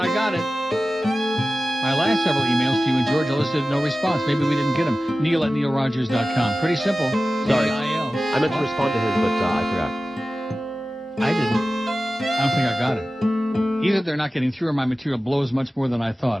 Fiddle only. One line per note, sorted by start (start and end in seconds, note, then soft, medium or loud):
0.03 0.35 C5 loud
0.37 0.73 C5 medium
0.71 1.03 D#5 medium
1.04 3.08 G#5 loud
3.07 3.39 D#5 medium
3.39 3.75 C5 medium
3.73 4.08 D#5 medium
4.07 4.40 C5 medium
4.41 5.07 C5 medium
6.12 6.77 F5 medium
6.79 7.16 D#5 medium
7.14 7.46 C5 medium
7.48 7.80 D#5 medium
7.81 8.13 C5 medium
8.15 8.47 G#4 medium
8.50 10.48 F4 loud
11.21 11.56 G#4 loud
11.54 11.89 C5 medium
11.87 12.19 F5 medium
12.21 12.86 F5 loud